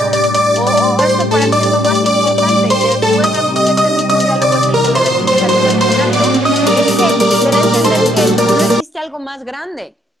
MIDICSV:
0, 0, Header, 1, 7, 480
1, 0, Start_track
1, 0, Key_signature, -2, "minor"
1, 0, Tempo, 428571
1, 1706, Time_signature, 4, 2, 24, 8
1, 9862, End_track
2, 0, Start_track
2, 0, Title_t, "Grand piano"
2, 0, Program_c, 0, 0
2, 147, Note_on_c, 0, 86, 79
2, 302, Note_off_c, 0, 86, 0
2, 387, Note_on_c, 0, 86, 87
2, 619, Note_off_c, 0, 86, 0
2, 746, Note_on_c, 0, 86, 86
2, 979, Note_off_c, 0, 86, 0
2, 1107, Note_on_c, 0, 84, 85
2, 1339, Note_off_c, 0, 84, 0
2, 1467, Note_on_c, 0, 81, 79
2, 1622, Note_off_c, 0, 81, 0
2, 1706, Note_on_c, 0, 86, 90
2, 1939, Note_off_c, 0, 86, 0
2, 2066, Note_on_c, 0, 86, 80
2, 2221, Note_off_c, 0, 86, 0
2, 2305, Note_on_c, 0, 86, 84
2, 2538, Note_off_c, 0, 86, 0
2, 2667, Note_on_c, 0, 86, 84
2, 2899, Note_off_c, 0, 86, 0
2, 3027, Note_on_c, 0, 84, 84
2, 3259, Note_off_c, 0, 84, 0
2, 3388, Note_on_c, 0, 81, 80
2, 3542, Note_off_c, 0, 81, 0
2, 3627, Note_on_c, 0, 87, 93
2, 3860, Note_off_c, 0, 87, 0
2, 3987, Note_on_c, 0, 87, 83
2, 4142, Note_off_c, 0, 87, 0
2, 4226, Note_on_c, 0, 87, 83
2, 4459, Note_off_c, 0, 87, 0
2, 4586, Note_on_c, 0, 87, 86
2, 4819, Note_off_c, 0, 87, 0
2, 4944, Note_on_c, 0, 86, 85
2, 5178, Note_off_c, 0, 86, 0
2, 5305, Note_on_c, 0, 82, 79
2, 5461, Note_off_c, 0, 82, 0
2, 5546, Note_on_c, 0, 84, 92
2, 5779, Note_off_c, 0, 84, 0
2, 5905, Note_on_c, 0, 84, 82
2, 6061, Note_off_c, 0, 84, 0
2, 6145, Note_on_c, 0, 84, 88
2, 6378, Note_off_c, 0, 84, 0
2, 6507, Note_on_c, 0, 84, 86
2, 6739, Note_off_c, 0, 84, 0
2, 6866, Note_on_c, 0, 86, 82
2, 7099, Note_off_c, 0, 86, 0
2, 7226, Note_on_c, 0, 87, 84
2, 7381, Note_off_c, 0, 87, 0
2, 7465, Note_on_c, 0, 86, 92
2, 7698, Note_off_c, 0, 86, 0
2, 7824, Note_on_c, 0, 86, 83
2, 7980, Note_off_c, 0, 86, 0
2, 8064, Note_on_c, 0, 86, 84
2, 8298, Note_off_c, 0, 86, 0
2, 8425, Note_on_c, 0, 86, 87
2, 8658, Note_off_c, 0, 86, 0
2, 8785, Note_on_c, 0, 84, 86
2, 9018, Note_off_c, 0, 84, 0
2, 9147, Note_on_c, 0, 81, 80
2, 9302, Note_off_c, 0, 81, 0
2, 9387, Note_on_c, 0, 86, 93
2, 9619, Note_off_c, 0, 86, 0
2, 9747, Note_on_c, 0, 86, 87
2, 9862, Note_off_c, 0, 86, 0
2, 9862, End_track
3, 0, Start_track
3, 0, Title_t, "Supersaw synth"
3, 0, Program_c, 1, 81
3, 147, Note_on_c, 1, 74, 88
3, 302, Note_off_c, 1, 74, 0
3, 386, Note_on_c, 1, 74, 94
3, 619, Note_off_c, 1, 74, 0
3, 746, Note_on_c, 1, 74, 90
3, 979, Note_off_c, 1, 74, 0
3, 1105, Note_on_c, 1, 72, 95
3, 1339, Note_off_c, 1, 72, 0
3, 1467, Note_on_c, 1, 69, 78
3, 1622, Note_off_c, 1, 69, 0
3, 1706, Note_on_c, 1, 74, 97
3, 1939, Note_off_c, 1, 74, 0
3, 2065, Note_on_c, 1, 74, 87
3, 2221, Note_off_c, 1, 74, 0
3, 2306, Note_on_c, 1, 74, 91
3, 2539, Note_off_c, 1, 74, 0
3, 2665, Note_on_c, 1, 74, 92
3, 2898, Note_off_c, 1, 74, 0
3, 3027, Note_on_c, 1, 72, 92
3, 3259, Note_off_c, 1, 72, 0
3, 3385, Note_on_c, 1, 69, 82
3, 3541, Note_off_c, 1, 69, 0
3, 3625, Note_on_c, 1, 75, 95
3, 3858, Note_off_c, 1, 75, 0
3, 3985, Note_on_c, 1, 75, 86
3, 4141, Note_off_c, 1, 75, 0
3, 4225, Note_on_c, 1, 75, 92
3, 4459, Note_off_c, 1, 75, 0
3, 4586, Note_on_c, 1, 75, 93
3, 4819, Note_off_c, 1, 75, 0
3, 4945, Note_on_c, 1, 74, 97
3, 5178, Note_off_c, 1, 74, 0
3, 5307, Note_on_c, 1, 70, 83
3, 5462, Note_off_c, 1, 70, 0
3, 5546, Note_on_c, 1, 72, 93
3, 5779, Note_off_c, 1, 72, 0
3, 5906, Note_on_c, 1, 72, 88
3, 6061, Note_off_c, 1, 72, 0
3, 6146, Note_on_c, 1, 72, 94
3, 6379, Note_off_c, 1, 72, 0
3, 6505, Note_on_c, 1, 72, 93
3, 6738, Note_off_c, 1, 72, 0
3, 6867, Note_on_c, 1, 74, 92
3, 7099, Note_off_c, 1, 74, 0
3, 7227, Note_on_c, 1, 75, 80
3, 7382, Note_off_c, 1, 75, 0
3, 7466, Note_on_c, 1, 70, 74
3, 7466, Note_on_c, 1, 74, 101
3, 7699, Note_off_c, 1, 70, 0
3, 7699, Note_off_c, 1, 74, 0
3, 7826, Note_on_c, 1, 70, 77
3, 7826, Note_on_c, 1, 74, 90
3, 7981, Note_off_c, 1, 70, 0
3, 7981, Note_off_c, 1, 74, 0
3, 8067, Note_on_c, 1, 74, 94
3, 8068, Note_on_c, 1, 70, 78
3, 8299, Note_off_c, 1, 74, 0
3, 8300, Note_off_c, 1, 70, 0
3, 8428, Note_on_c, 1, 70, 77
3, 8429, Note_on_c, 1, 74, 91
3, 8660, Note_off_c, 1, 70, 0
3, 8660, Note_off_c, 1, 74, 0
3, 8787, Note_on_c, 1, 69, 80
3, 8788, Note_on_c, 1, 72, 98
3, 9019, Note_off_c, 1, 69, 0
3, 9020, Note_off_c, 1, 72, 0
3, 9147, Note_on_c, 1, 66, 72
3, 9147, Note_on_c, 1, 69, 84
3, 9302, Note_off_c, 1, 66, 0
3, 9302, Note_off_c, 1, 69, 0
3, 9388, Note_on_c, 1, 70, 75
3, 9388, Note_on_c, 1, 74, 94
3, 9620, Note_off_c, 1, 70, 0
3, 9620, Note_off_c, 1, 74, 0
3, 9747, Note_on_c, 1, 70, 79
3, 9747, Note_on_c, 1, 74, 88
3, 9862, Note_off_c, 1, 70, 0
3, 9862, Note_off_c, 1, 74, 0
3, 9862, End_track
4, 0, Start_track
4, 0, Title_t, "Analog synth pad"
4, 0, Program_c, 2, 89
4, 0, Note_on_c, 2, 45, 82
4, 0, Note_on_c, 2, 55, 74
4, 0, Note_on_c, 2, 62, 73
4, 0, Note_on_c, 2, 67, 92
4, 3586, Note_off_c, 2, 62, 0
4, 3587, Note_off_c, 2, 45, 0
4, 3625, Note_on_c, 2, 48, 79
4, 3625, Note_on_c, 2, 63, 74
4, 5500, Note_off_c, 2, 67, 0
4, 5501, Note_off_c, 2, 55, 0
4, 5527, Note_off_c, 2, 48, 0
4, 5527, Note_off_c, 2, 63, 0
4, 5544, Note_on_c, 2, 45, 85
4, 5545, Note_on_c, 2, 62, 74
4, 5545, Note_on_c, 2, 66, 86
4, 5546, Note_on_c, 2, 54, 73
4, 7446, Note_off_c, 2, 45, 0
4, 7446, Note_off_c, 2, 62, 0
4, 7446, Note_off_c, 2, 66, 0
4, 7447, Note_off_c, 2, 54, 0
4, 7465, Note_on_c, 2, 46, 82
4, 7465, Note_on_c, 2, 57, 77
4, 7465, Note_on_c, 2, 62, 78
4, 7466, Note_on_c, 2, 67, 93
4, 9862, Note_off_c, 2, 46, 0
4, 9862, Note_off_c, 2, 57, 0
4, 9862, Note_off_c, 2, 62, 0
4, 9862, Note_off_c, 2, 67, 0
4, 9862, End_track
5, 0, Start_track
5, 0, Title_t, "Synth pluck"
5, 0, Program_c, 3, 84
5, 7466, Note_on_c, 3, 55, 80
5, 7492, Note_off_c, 3, 55, 0
5, 7586, Note_on_c, 3, 58, 73
5, 7612, Note_off_c, 3, 58, 0
5, 7705, Note_on_c, 3, 55, 79
5, 7772, Note_off_c, 3, 55, 0
5, 7826, Note_on_c, 3, 55, 69
5, 7852, Note_off_c, 3, 55, 0
5, 7946, Note_on_c, 3, 58, 76
5, 7973, Note_off_c, 3, 58, 0
5, 8065, Note_on_c, 3, 55, 75
5, 8132, Note_off_c, 3, 55, 0
5, 8185, Note_on_c, 3, 55, 71
5, 8212, Note_off_c, 3, 55, 0
5, 8306, Note_on_c, 3, 58, 72
5, 8332, Note_off_c, 3, 58, 0
5, 8426, Note_on_c, 3, 55, 80
5, 8492, Note_off_c, 3, 55, 0
5, 8546, Note_on_c, 3, 55, 73
5, 8573, Note_off_c, 3, 55, 0
5, 8667, Note_on_c, 3, 58, 74
5, 8693, Note_off_c, 3, 58, 0
5, 8786, Note_on_c, 3, 55, 74
5, 8852, Note_off_c, 3, 55, 0
5, 8906, Note_on_c, 3, 55, 76
5, 8932, Note_off_c, 3, 55, 0
5, 9027, Note_on_c, 3, 58, 76
5, 9053, Note_off_c, 3, 58, 0
5, 9146, Note_on_c, 3, 55, 72
5, 9212, Note_off_c, 3, 55, 0
5, 9266, Note_on_c, 3, 55, 74
5, 9293, Note_off_c, 3, 55, 0
5, 9387, Note_on_c, 3, 58, 79
5, 9413, Note_off_c, 3, 58, 0
5, 9506, Note_on_c, 3, 55, 74
5, 9572, Note_off_c, 3, 55, 0
5, 9626, Note_on_c, 3, 55, 76
5, 9653, Note_off_c, 3, 55, 0
5, 9744, Note_on_c, 3, 58, 70
5, 9772, Note_off_c, 3, 58, 0
5, 9862, End_track
6, 0, Start_track
6, 0, Title_t, "Riser"
6, 0, Program_c, 4, 103
6, 3625, Note_on_c, 4, 60, 71
6, 7465, Note_off_c, 4, 60, 0
6, 7465, Note_on_c, 4, 60, 76
6, 9862, Note_off_c, 4, 60, 0
6, 9862, End_track
7, 0, Start_track
7, 0, Title_t, "Drums"
7, 145, Note_on_c, 9, 42, 57
7, 257, Note_off_c, 9, 42, 0
7, 266, Note_on_c, 9, 42, 55
7, 378, Note_off_c, 9, 42, 0
7, 386, Note_on_c, 9, 42, 57
7, 498, Note_off_c, 9, 42, 0
7, 626, Note_on_c, 9, 42, 57
7, 738, Note_off_c, 9, 42, 0
7, 746, Note_on_c, 9, 42, 57
7, 858, Note_off_c, 9, 42, 0
7, 866, Note_on_c, 9, 42, 61
7, 978, Note_off_c, 9, 42, 0
7, 1107, Note_on_c, 9, 42, 56
7, 1219, Note_off_c, 9, 42, 0
7, 1227, Note_on_c, 9, 42, 57
7, 1339, Note_off_c, 9, 42, 0
7, 1347, Note_on_c, 9, 42, 54
7, 1459, Note_off_c, 9, 42, 0
7, 1587, Note_on_c, 9, 42, 60
7, 1699, Note_off_c, 9, 42, 0
7, 1706, Note_on_c, 9, 42, 59
7, 1818, Note_off_c, 9, 42, 0
7, 1827, Note_on_c, 9, 42, 61
7, 1939, Note_off_c, 9, 42, 0
7, 2067, Note_on_c, 9, 42, 55
7, 2179, Note_off_c, 9, 42, 0
7, 2186, Note_on_c, 9, 42, 56
7, 2298, Note_off_c, 9, 42, 0
7, 2305, Note_on_c, 9, 42, 58
7, 2417, Note_off_c, 9, 42, 0
7, 2545, Note_on_c, 9, 42, 59
7, 2657, Note_off_c, 9, 42, 0
7, 2666, Note_on_c, 9, 42, 58
7, 2778, Note_off_c, 9, 42, 0
7, 2786, Note_on_c, 9, 42, 61
7, 2898, Note_off_c, 9, 42, 0
7, 3026, Note_on_c, 9, 42, 60
7, 3138, Note_off_c, 9, 42, 0
7, 3146, Note_on_c, 9, 42, 59
7, 3258, Note_off_c, 9, 42, 0
7, 3266, Note_on_c, 9, 42, 57
7, 3378, Note_off_c, 9, 42, 0
7, 3505, Note_on_c, 9, 42, 60
7, 3617, Note_off_c, 9, 42, 0
7, 3625, Note_on_c, 9, 42, 63
7, 3737, Note_off_c, 9, 42, 0
7, 3746, Note_on_c, 9, 42, 65
7, 3858, Note_off_c, 9, 42, 0
7, 3986, Note_on_c, 9, 42, 59
7, 4098, Note_off_c, 9, 42, 0
7, 4105, Note_on_c, 9, 42, 59
7, 4217, Note_off_c, 9, 42, 0
7, 4226, Note_on_c, 9, 42, 62
7, 4338, Note_off_c, 9, 42, 0
7, 4466, Note_on_c, 9, 42, 61
7, 4578, Note_off_c, 9, 42, 0
7, 4586, Note_on_c, 9, 42, 63
7, 4698, Note_off_c, 9, 42, 0
7, 4706, Note_on_c, 9, 42, 65
7, 4818, Note_off_c, 9, 42, 0
7, 4946, Note_on_c, 9, 42, 64
7, 5058, Note_off_c, 9, 42, 0
7, 5066, Note_on_c, 9, 42, 64
7, 5178, Note_off_c, 9, 42, 0
7, 5186, Note_on_c, 9, 42, 57
7, 5298, Note_off_c, 9, 42, 0
7, 5426, Note_on_c, 9, 42, 62
7, 5538, Note_off_c, 9, 42, 0
7, 5547, Note_on_c, 9, 42, 63
7, 5659, Note_off_c, 9, 42, 0
7, 5666, Note_on_c, 9, 42, 64
7, 5778, Note_off_c, 9, 42, 0
7, 5907, Note_on_c, 9, 42, 62
7, 6019, Note_off_c, 9, 42, 0
7, 6027, Note_on_c, 9, 42, 62
7, 6139, Note_off_c, 9, 42, 0
7, 6146, Note_on_c, 9, 42, 65
7, 6258, Note_off_c, 9, 42, 0
7, 6386, Note_on_c, 9, 42, 65
7, 6498, Note_off_c, 9, 42, 0
7, 6506, Note_on_c, 9, 42, 64
7, 6618, Note_off_c, 9, 42, 0
7, 6626, Note_on_c, 9, 42, 64
7, 6738, Note_off_c, 9, 42, 0
7, 6866, Note_on_c, 9, 42, 64
7, 6978, Note_off_c, 9, 42, 0
7, 6986, Note_on_c, 9, 42, 64
7, 7098, Note_off_c, 9, 42, 0
7, 7105, Note_on_c, 9, 42, 60
7, 7217, Note_off_c, 9, 42, 0
7, 7346, Note_on_c, 9, 42, 66
7, 7458, Note_off_c, 9, 42, 0
7, 7466, Note_on_c, 9, 42, 64
7, 7578, Note_off_c, 9, 42, 0
7, 7585, Note_on_c, 9, 42, 63
7, 7697, Note_off_c, 9, 42, 0
7, 7705, Note_on_c, 9, 46, 96
7, 7817, Note_off_c, 9, 46, 0
7, 7824, Note_on_c, 9, 42, 64
7, 7936, Note_off_c, 9, 42, 0
7, 7945, Note_on_c, 9, 42, 63
7, 8057, Note_off_c, 9, 42, 0
7, 8064, Note_on_c, 9, 42, 61
7, 8176, Note_off_c, 9, 42, 0
7, 8184, Note_on_c, 9, 46, 97
7, 8296, Note_off_c, 9, 46, 0
7, 8305, Note_on_c, 9, 42, 66
7, 8417, Note_off_c, 9, 42, 0
7, 8425, Note_on_c, 9, 42, 64
7, 8537, Note_off_c, 9, 42, 0
7, 8545, Note_on_c, 9, 42, 65
7, 8657, Note_off_c, 9, 42, 0
7, 8666, Note_on_c, 9, 46, 101
7, 8778, Note_off_c, 9, 46, 0
7, 8786, Note_on_c, 9, 42, 65
7, 8898, Note_off_c, 9, 42, 0
7, 8905, Note_on_c, 9, 42, 66
7, 9017, Note_off_c, 9, 42, 0
7, 9025, Note_on_c, 9, 42, 60
7, 9137, Note_off_c, 9, 42, 0
7, 9145, Note_on_c, 9, 46, 99
7, 9257, Note_off_c, 9, 46, 0
7, 9265, Note_on_c, 9, 42, 65
7, 9377, Note_off_c, 9, 42, 0
7, 9386, Note_on_c, 9, 42, 65
7, 9498, Note_off_c, 9, 42, 0
7, 9505, Note_on_c, 9, 42, 63
7, 9617, Note_off_c, 9, 42, 0
7, 9625, Note_on_c, 9, 46, 104
7, 9737, Note_off_c, 9, 46, 0
7, 9745, Note_on_c, 9, 42, 62
7, 9857, Note_off_c, 9, 42, 0
7, 9862, End_track
0, 0, End_of_file